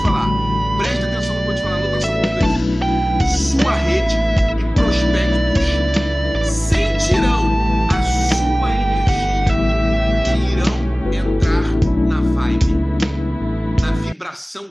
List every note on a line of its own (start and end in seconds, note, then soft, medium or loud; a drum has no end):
0.00 2.36 D3 medium
0.00 2.36 G3 medium
0.00 2.36 A3 medium
0.00 2.37 B3 medium
0.05 0.80 A1 medium
0.05 2.37 G3 medium
0.05 2.38 A3 medium
0.05 2.38 B3 medium
0.05 1.21 B5 medium
0.05 kick medium
0.05 closed hi-hat medium
0.09 1.61 F#4 medium
0.84 1.59 B1 medium
0.84 2.03 D5 medium
0.84 closed hi-hat medium
1.23 closed hi-hat medium
1.63 2.05 G1 medium
1.84 2.02 F#4 soft
1.84 2.02 B4 medium
2.02 2.38 A1 medium
2.02 2.21 A4 medium
2.02 2.21 D5 medium
2.02 2.43 E5 medium
2.02 closed hi-hat medium
2.23 2.60 F#4 soft
2.23 2.60 B4 medium
2.23 snare medium
2.40 3.22 B1 medium
2.40 11.79 E3 medium
2.40 4.73 F#3 medium
2.40 14.13 A3 medium
2.40 4.73 A3 medium
2.40 7.08 B3 medium
2.40 4.72 D4 medium
2.40 7.08 E4 loud
2.40 2.53 A5 loud
2.40 kick medium
2.40 closed hi-hat medium
2.40 crash medium
2.44 4.74 C#4 medium
2.44 4.75 E4 medium
2.82 3.21 G5 medium
3.20 4.01 C#2 medium
3.20 3.32 F#5 loud
3.20 kick medium
3.20 closed hi-hat medium
3.59 4.37 E5 loud
3.59 snare loud
3.59 closed hi-hat medium
3.99 4.34 A1 medium
4.37 4.73 A1 medium
4.37 4.49 E5 medium
4.37 kick loud
4.37 closed hi-hat medium
4.74 5.51 B1 loud
4.74 7.08 F#3 medium
4.74 7.08 A3 medium
4.74 7.07 D4 medium
4.74 kick medium
4.74 closed hi-hat medium
4.78 7.09 B3 medium
4.78 4.85 D#4 medium
4.78 5.56 D5 medium
4.87 7.13 E4 medium
5.55 6.30 C#2 medium
5.55 6.34 D5 medium
5.55 kick medium
5.55 closed hi-hat medium
5.94 snare loud
5.94 closed hi-hat medium
6.34 6.74 A1 medium
6.34 6.45 D5 medium
6.72 7.08 G1 medium
6.72 7.14 E5 medium
6.72 kick medium
6.72 closed hi-hat medium
7.10 7.86 A1 loud
7.10 9.42 D3 medium
7.10 9.43 G3 medium
7.10 9.44 A3 medium
7.10 9.45 B3 medium
7.10 11.78 G4 loud
7.10 7.93 A5 loud
7.10 kick loud
7.10 closed hi-hat medium
7.15 9.45 B3 medium
7.15 9.45 E4 medium
7.90 8.71 B1 medium
7.90 8.31 F#5 medium
7.90 kick medium
7.90 closed hi-hat medium
8.29 9.05 G5 loud
8.29 snare loud
8.29 closed hi-hat medium
8.69 9.04 G1 loud
9.07 9.49 G1 medium
9.07 9.49 F#5 medium
9.07 kick medium
9.07 closed hi-hat medium
9.46 10.22 A1 loud
9.46 11.78 D3 medium
9.46 11.78 G3 medium
9.46 11.79 A3 medium
9.46 11.80 C#4 medium
9.46 10.32 E5 medium
9.46 kick medium
9.46 closed hi-hat medium
9.50 10.64 B3 medium
9.50 10.65 E4 medium
10.25 11.00 B1 loud
10.25 closed hi-hat medium
10.64 snare loud
10.64 closed hi-hat medium
11.05 11.40 G1 medium
11.05 11.24 F#4 medium
11.05 11.24 B4 medium
11.26 11.44 E4 medium
11.26 11.43 A4 medium
11.42 11.84 A1 medium
11.42 11.63 D4 medium
11.42 11.63 G4 medium
11.42 kick medium
11.42 closed hi-hat medium
11.65 12.01 B3 medium
11.65 11.86 E4 medium
11.81 12.57 B1 loud
11.81 11.88 C#3 medium
11.81 14.13 E3 medium
11.81 14.13 F#3 medium
11.81 14.13 A3 medium
11.81 14.13 B3 medium
11.81 14.13 E4 medium
11.81 kick loud
11.81 closed hi-hat medium
11.86 14.13 C#4 medium
11.86 14.13 D4 medium
11.86 14.13 E4 medium
12.61 13.36 C#2 medium
12.61 kick medium
12.61 closed hi-hat medium
13.00 snare loud
13.00 closed hi-hat medium
13.40 13.75 A1 medium
13.78 14.13 A1 medium
13.78 kick medium
13.78 closed hi-hat medium